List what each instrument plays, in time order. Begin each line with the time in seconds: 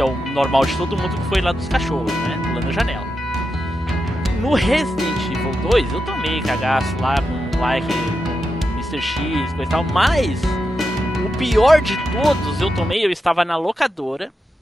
Already playing: pedal steel guitar B2 A3 E4, clean electric guitar F#3 E4 F#4 B4
0.07 floor tom
0.26 clean electric guitar B4
0.44 floor tom
0.62 picked electric bass D#2, clean electric guitar E4, snare, floor tom
0.98 clean electric guitar F#4, floor tom, mid tom
1.17 mid tom
1.33 picked electric bass E2, pedal steel guitar B2 G#3, clean electric guitar E3, kick, floor tom
1.71 picked electric bass E3, clean electric guitar E4, kick, floor tom
2.07 clean electric guitar B4, snare
2.25 mid tom
2.44 clean electric guitar G#4, floor tom
2.62 floor tom
2.80 clean electric guitar E4, kick, floor tom
3.17 clean electric guitar B4
3.34 floor tom
3.53 picked electric bass E2, clean electric guitar E4
3.89 clean electric guitar G#4, floor tom
4.08 mid tom
4.25 picked electric bass F#2, clean electric guitar F#3, pedal steel guitar A3, kick, floor tom
4.62 picked electric bass F#3, clean electric guitar E4, kick, floor tom
4.98 clean electric guitar B4, snare
5.16 floor tom, mid tom
5.35 clean electric guitar F#4, floor tom, mid tom
5.53 floor tom
5.71 clean electric guitar E4, kick, floor tom
5.90 floor tom
6.07 clean electric guitar B4
6.26 floor tom
6.44 picked electric bass A2, clean electric guitar E4, snare, floor tom
6.62 picked electric bass G#2
6.80 picked electric bass F#2, clean electric guitar F#4, floor tom, mid tom
6.99 picked electric bass E2, mid tom
7.16 picked electric bass E2, clean electric guitar E3, pedal steel guitar G#3 E4, kick, floor tom
7.52 picked electric bass E3, clean electric guitar E4, kick, floor tom
7.89 clean electric guitar B4, snare
8.08 mid tom
8.25 clean electric guitar G#4, floor tom
8.43 floor tom
8.61 clean electric guitar E4, kick, floor tom
8.97 clean electric guitar B4
9.16 floor tom
9.33 picked electric bass E2, clean electric guitar E4
9.70 clean electric guitar G#4, floor tom
9.89 mid tom
10.06 picked electric bass F#2, pedal steel guitar B2 A3, clean electric guitar F#3, kick, floor tom
10.43 picked electric bass F#3, clean electric guitar E4, kick, floor tom
10.79 clean electric guitar B4, snare
10.97 floor tom, mid tom
11.15 clean electric guitar F#4, floor tom, mid tom
11.34 floor tom
11.51 clean electric guitar E4, kick, floor tom
11.70 floor tom
11.89 clean electric guitar B4
12.06 floor tom
12.24 picked electric bass F#2, clean electric guitar E4, snare, floor tom
12.60 clean electric guitar F#4, floor tom, mid tom
12.78 mid tom